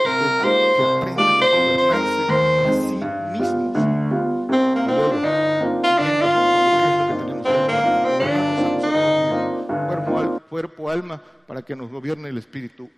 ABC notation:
X:1
M:4/4
L:1/8
Q:"Swing" 1/4=162
K:Gphr
V:1 name="Tenor saxophone"
B2 c3 z d c- | c c B2 c3 z | z8 | [K:Cm] C B, C D E2 z F |
D F6 z | C B,2 C D3 E- | E3 z4 z |]
V:2 name="Grand piano"
C,,2 [A,B,EFG] z [C,,C,]2 [A,B,EFG] z | [F,,F,]2 [F,,A,CE] z E,,2 [F,,A,CE] z | G,,2 [G,=B,F] z [D,,D,]2 [G,B,F] z | [K:Cm] [C,,C,]2 [B,CDEF] z G,,,2 [B,CDEF] z |
G,,,2 [B,CDEF] z [G,,,G,,]2 [B,CDEF] z | [G,,,G,,]2 [B,CDEF] z [G,,,G,,]2 [B,CDEF] z | G,,,2 [B,CDEF] z [G,,,G,,]2 [B,CDEF] z |]